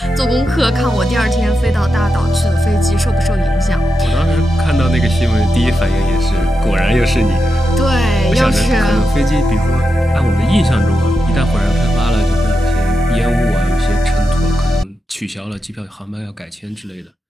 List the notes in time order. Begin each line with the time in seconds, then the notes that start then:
Already playing: F1 F3 C4 A4 F5
0.47 B1 B3 B4 D#5 F#5
1.65 E1 E3 E4 D5 G5
6.41 E1 C5
11.16 E1 D5 F#5